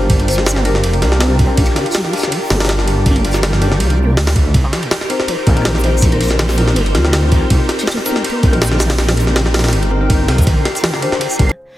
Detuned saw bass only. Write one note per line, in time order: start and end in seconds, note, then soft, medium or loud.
0.00 0.82 G1 medium
0.84 1.04 F1 medium
1.02 1.48 C2 medium
1.58 1.67 A#1 loud
2.51 3.82 G1 medium
3.80 4.19 C2 medium
4.17 4.53 D2 loud
4.54 4.63 C2 loud
5.47 6.75 A#1 medium
6.76 6.97 G1 medium
6.95 7.40 D2 medium
7.51 7.59 C2 loud
8.43 9.74 A#1 medium
9.73 10.27 G1 loud
10.29 10.45 C2 medium
10.47 10.56 A#1 loud
11.39 11.52 G1 medium